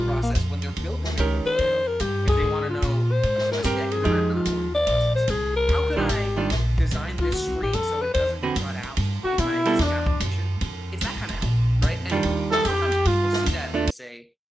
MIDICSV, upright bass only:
0, 0, Header, 1, 3, 480
1, 0, Start_track
1, 0, Tempo, 409836
1, 898, Time_signature, 4, 2, 24, 8
1, 16286, End_track
2, 0, Start_track
2, 0, Title_t, "Upright bass"
2, 0, Program_c, 0, 32
2, 0, Note_on_c, 0, 34, 72
2, 403, Note_off_c, 0, 34, 0
2, 414, Note_on_c, 0, 41, 89
2, 882, Note_off_c, 0, 41, 0
2, 899, Note_on_c, 0, 39, 75
2, 1365, Note_off_c, 0, 39, 0
2, 1382, Note_on_c, 0, 37, 80
2, 1678, Note_off_c, 0, 37, 0
2, 1861, Note_on_c, 0, 41, 66
2, 2327, Note_off_c, 0, 41, 0
2, 2348, Note_on_c, 0, 43, 83
2, 2811, Note_off_c, 0, 43, 0
2, 2826, Note_on_c, 0, 44, 67
2, 3290, Note_off_c, 0, 44, 0
2, 3307, Note_on_c, 0, 46, 77
2, 3771, Note_off_c, 0, 46, 0
2, 3789, Note_on_c, 0, 44, 69
2, 4252, Note_off_c, 0, 44, 0
2, 4267, Note_on_c, 0, 43, 84
2, 4732, Note_off_c, 0, 43, 0
2, 4747, Note_on_c, 0, 41, 72
2, 5211, Note_off_c, 0, 41, 0
2, 5218, Note_on_c, 0, 39, 74
2, 5687, Note_off_c, 0, 39, 0
2, 5703, Note_on_c, 0, 34, 65
2, 6170, Note_off_c, 0, 34, 0
2, 6182, Note_on_c, 0, 36, 90
2, 6649, Note_off_c, 0, 36, 0
2, 6660, Note_on_c, 0, 39, 78
2, 6829, Note_off_c, 0, 39, 0
2, 6829, Note_on_c, 0, 38, 41
2, 6969, Note_off_c, 0, 38, 0
2, 6976, Note_on_c, 0, 34, 54
2, 7129, Note_off_c, 0, 34, 0
2, 7146, Note_on_c, 0, 32, 69
2, 7612, Note_off_c, 0, 32, 0
2, 7619, Note_on_c, 0, 34, 71
2, 8088, Note_off_c, 0, 34, 0
2, 8103, Note_on_c, 0, 36, 82
2, 8570, Note_off_c, 0, 36, 0
2, 8581, Note_on_c, 0, 38, 75
2, 8747, Note_off_c, 0, 38, 0
2, 8747, Note_on_c, 0, 36, 50
2, 8907, Note_off_c, 0, 36, 0
2, 8913, Note_on_c, 0, 33, 54
2, 9058, Note_off_c, 0, 33, 0
2, 9068, Note_on_c, 0, 41, 74
2, 9532, Note_off_c, 0, 41, 0
2, 9545, Note_on_c, 0, 40, 71
2, 10011, Note_off_c, 0, 40, 0
2, 10023, Note_on_c, 0, 42, 83
2, 10320, Note_off_c, 0, 42, 0
2, 10510, Note_on_c, 0, 43, 82
2, 10804, Note_off_c, 0, 43, 0
2, 10989, Note_on_c, 0, 47, 86
2, 11452, Note_off_c, 0, 47, 0
2, 11466, Note_on_c, 0, 40, 78
2, 11930, Note_off_c, 0, 40, 0
2, 11949, Note_on_c, 0, 42, 84
2, 12411, Note_off_c, 0, 42, 0
2, 12428, Note_on_c, 0, 41, 78
2, 12890, Note_off_c, 0, 41, 0
2, 12904, Note_on_c, 0, 36, 84
2, 13065, Note_on_c, 0, 32, 50
2, 13082, Note_off_c, 0, 36, 0
2, 13222, Note_off_c, 0, 32, 0
2, 13228, Note_on_c, 0, 29, 64
2, 13373, Note_off_c, 0, 29, 0
2, 13382, Note_on_c, 0, 34, 84
2, 13846, Note_off_c, 0, 34, 0
2, 13856, Note_on_c, 0, 41, 104
2, 14323, Note_off_c, 0, 41, 0
2, 14339, Note_on_c, 0, 39, 80
2, 14804, Note_off_c, 0, 39, 0
2, 14815, Note_on_c, 0, 41, 79
2, 15282, Note_off_c, 0, 41, 0
2, 15292, Note_on_c, 0, 43, 81
2, 15760, Note_off_c, 0, 43, 0
2, 15771, Note_on_c, 0, 39, 102
2, 16240, Note_off_c, 0, 39, 0
2, 16286, End_track
3, 0, Start_track
3, 0, Title_t, "Muted upright bass strokes"
3, 1704, Note_on_c, 9, 29, 35
3, 1821, Note_off_c, 9, 29, 0
3, 10347, Note_on_c, 9, 29, 35
3, 10464, Note_off_c, 9, 29, 0
3, 10822, Note_on_c, 9, 29, 36
3, 10939, Note_off_c, 9, 29, 0
3, 16286, End_track
0, 0, End_of_file